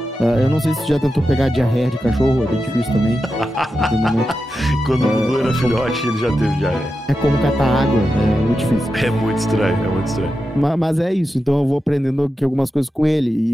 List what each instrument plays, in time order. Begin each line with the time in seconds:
Already playing: viola section E3 E4, violin section G#4 B4 D5
0.14 violin section F#5
0.35 double bass section A1, cello section A2, violin section E5
0.67 violin section B5
0.77 viola section E3 E4, violin section A4 C#5 A5
1.11 violin section G#5
1.20 double bass section E1, cello section E2, violin section F#5
1.54 violin section E5
1.62 viola section E3 E4, violin section A4 C#5
1.97 violin section E5
2.04 cello section C#2, double bass section C#2, violin section F#5
2.17 violin section E5
2.39 violin section D5
2.47 viola section E3 E4, violin section A4 C#5 E5
2.81 violin section F#5
2.90 cello section C#2, double bass section C#2, violin section E5
3.32 viola section E3 E4, violin section A4 C#5 F#5
3.54 violin section G#5
3.74 cello section D2, double bass section D2, violin section F#5
4.08 violin section G#5
4.17 viola section B3 D4, violin section F#4 B4 A5
4.28 violin section B5
4.51 violin section D6
4.59 cello section D2, double bass section D2, violin section B5
4.93 violin section C#6
5.02 viola section B3 D4, violin section F#4 B4 D6
5.35 violin section B5
5.44 double bass section E1, cello section E2, violin section E6
5.58 violin section C#6
5.79 violin section B5
5.87 viola section B3 E4, violin section G#4 B4 D6
6.20 violin section C#6
6.29 cello section D2, double bass section D2, violin section B5
6.40 violin section G#5
6.62 violin section A5
6.72 viola section B3 E4, violin section E4 B4 G#5
7.14 double bass section C#2, cello section C#2, viola section A3 E4, violin section A4 C#5 E5
7.48 violin section B5
7.57 viola section A3 E4, violin section A4 C#5 A5
7.79 violin section G#4
7.92 violin section G#5
8.01 double bass section D2, cello section D2, viola section A3 B3, violin section F#4 B4 F#5
8.36 violin section D5
8.45 double bass section E1, cello section E2, viola section G#3 B3, violin section E4 B4 C#5
8.81 violin section B4
8.91 double bass section A1, cello section A2, viola section A3 C#4, violin section E4 A4
9.38 cello section A2
9.73 cello section E3
9.84 cello section D3
10.19 cello section C#3
10.31 cello section B2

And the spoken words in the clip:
ah, eu não sei se tu já tentou pegar diarreia de cachorro, é bem difícil também. Quando o Lulu era é, filhote, ele já teve diarreia. É como catar água, é muito difícil. É muito estranho, é muito estranho. Ma- Mas, é isso, então eu vou aprendendo aqui algumas coisas com ele.